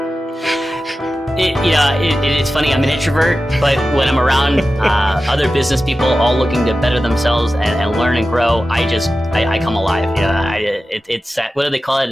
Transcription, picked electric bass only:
1.56 1.78 G1 loud
1.82 2.05 G1 medium
2.10 2.33 G1 loud
2.38 2.61 F#1 medium
2.66 2.89 G1 medium
2.93 3.16 G1 loud
3.21 3.44 A1 medium
3.49 3.72 C2 medium
3.78 4.00 D2 loud
4.06 4.28 D2 medium
4.33 4.56 D2 loud
4.61 4.83 C2 medium
4.88 5.11 D2 loud
5.16 5.39 D2 loud
5.44 5.67 E2 medium
5.71 5.94 C2 medium
5.99 6.22 D2 medium
6.26 6.50 D2 medium
6.54 6.77 D2 loud
6.83 7.05 C2 medium
7.10 7.33 D2 loud
7.37 7.60 D2 loud
7.65 7.88 E2 medium
7.93 8.39 E2 loud
8.49 8.72 E2 medium
8.76 8.99 E2 loud
9.05 9.28 E2 medium
9.33 9.56 E2 loud
9.60 9.83 E2 loud
9.87 10.10 E2 medium
10.16 10.42 E1 loud

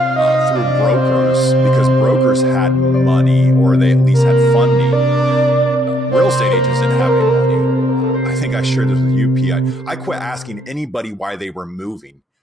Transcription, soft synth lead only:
0.00 0.15 F5 medium
0.16 0.57 D#5 loud
0.55 0.95 D5 medium
0.93 2.94 C5 medium
4.13 4.94 A#4 medium
4.92 5.73 D5 loud
6.11 6.54 C5 medium
6.53 7.01 A#4 medium
7.00 7.10 C5 medium
7.08 7.21 A#4 medium
7.20 7.30 A4 medium
7.29 7.36 A#4 medium

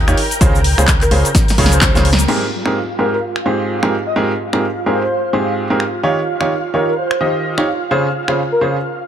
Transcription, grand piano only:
0.08 0.16 D#4 medium
0.08 0.16 F4 medium
0.08 0.16 G4 medium
0.08 0.16 C#5 loud
0.41 0.56 C#3 loud
0.41 0.56 C#4 medium
0.41 0.56 F4 medium
0.41 0.56 G#4 medium
0.41 0.56 C5 loud
0.78 0.89 C#3 medium
0.78 0.89 C#4 medium
0.78 0.89 F4 medium
0.78 0.89 G#4 medium
0.78 0.89 C5 medium
1.11 1.26 C#3 medium
1.11 1.26 C#4 medium
1.11 1.26 F4 medium
1.11 1.26 G#4 medium
1.11 1.26 C5 medium
1.58 1.92 C#3 medium
1.58 1.92 C#4 medium
1.58 1.92 F4 medium
1.58 1.92 G#4 medium
1.58 1.92 C#5 loud
1.95 2.07 C#3 medium
1.95 2.07 C#4 medium
1.95 2.07 F4 medium
1.95 2.07 G#4 medium
1.95 2.07 C5 loud
2.28 2.43 G#2 medium
2.28 2.43 C4 medium
2.28 2.43 G4 medium
2.28 2.43 G#4 medium
2.28 2.43 A#4 loud
2.66 2.77 G#2 medium
2.66 2.77 C4 medium
2.66 2.77 G4 medium
2.66 2.77 G#4 medium
2.66 2.77 A#4 medium
2.99 3.14 G#2 medium
2.99 3.14 C4 medium
2.99 3.14 G4 medium
2.99 3.14 G#4 medium
2.99 3.14 A#4 medium
3.46 3.79 G#2 medium
3.46 3.79 C4 medium
3.46 3.79 G4 medium
3.46 3.79 G#4 medium
3.46 3.79 C5 medium
3.83 3.94 G#2 medium
3.83 3.94 C4 medium
3.83 3.94 G4 medium
3.83 3.94 G#4 medium
3.83 3.94 A#4 medium
4.16 4.31 G#2 medium
4.16 4.31 C4 medium
4.16 4.31 G4 medium
4.16 4.31 G#4 medium
4.16 4.31 A#4 loud
4.53 4.64 G#2 medium
4.53 4.65 C4 medium
4.53 4.64 G4 medium
4.53 4.64 G#4 medium
4.53 4.64 A#4 medium
4.86 5.01 G#2 medium
4.86 5.01 C4 medium
4.86 5.01 G4 medium
4.86 5.01 G#4 medium
4.86 5.01 A#4 medium
5.33 5.67 G#2 medium
5.33 5.67 C4 medium
5.33 5.67 G4 medium
5.33 5.67 G#4 medium
5.33 5.67 C5 medium
5.70 5.82 G#2 medium
5.70 5.82 C4 medium
5.70 5.82 G4 medium
5.70 5.82 G#4 medium
5.70 5.82 A#4 medium
6.03 6.18 D#3 medium
6.03 6.18 D#4 medium
6.03 6.18 F4 medium
6.03 6.18 G4 medium
6.03 6.18 C#5 loud
6.41 6.52 D#3 medium
6.41 6.52 D#4 medium
6.41 6.52 F4 medium
6.41 6.52 G4 medium
6.41 6.52 C#5 medium
6.74 6.89 D#3 medium
6.74 6.89 D#4 medium
6.74 6.89 F4 medium
6.74 6.89 G4 medium
6.74 6.89 C#5 medium
7.21 7.54 D#3 medium
7.21 7.54 D#4 medium
7.21 7.54 F4 medium
7.21 7.54 G4 medium
7.21 7.54 D#5 medium
7.58 7.66 D#4 medium
7.58 7.66 F4 medium
7.58 7.66 G4 medium
7.58 7.66 C#5 medium
7.91 8.06 C#3 medium
7.91 8.06 C#4 medium
7.91 8.06 F4 medium
7.91 8.06 G#4 medium
7.91 8.06 C5 loud
8.28 8.39 C#3 medium
8.28 8.39 C#4 medium
8.28 8.39 F4 medium
8.28 8.39 G#4 medium
8.28 8.39 C5 medium
8.61 8.76 C#3 medium
8.61 8.76 C#4 medium
8.61 8.76 F4 medium
8.61 8.76 G#4 medium
8.61 8.76 C5 medium

